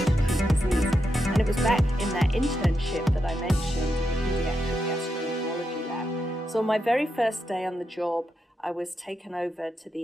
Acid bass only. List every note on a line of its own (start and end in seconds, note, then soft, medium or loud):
0.07 0.12 E3 medium
0.18 0.21 G3 medium
0.29 0.33 B3 medium
0.39 0.47 G3 loud
0.50 0.53 E3 loud
0.61 0.66 G3 medium
0.71 0.79 B3 medium
0.82 0.90 G3 loud
0.93 0.98 E3 medium
1.04 1.06 G3 medium
1.14 1.19 B3 medium
1.25 1.32 G3 loud
1.36 1.39 E3 loud
1.46 1.51 G3 medium
1.57 1.64 B3 medium
1.68 1.75 G3 loud
3.50 3.70 E3 medium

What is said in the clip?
to treat disease. And it was back in that internship that I mentioned in the pediatric gastroenterology lab. So on my very first day on the job, I was taken over to the